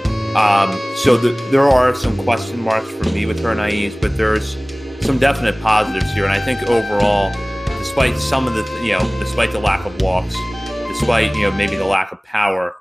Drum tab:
RD |xxxxxxxxxxxx|xxxxxxxxxxxx|xxxxxxxxxxxx|
SD |---o-----o-o|---o-----o-o|---o-----o-o|
BD |o----oo-----|o-----o----o|o----oo-----|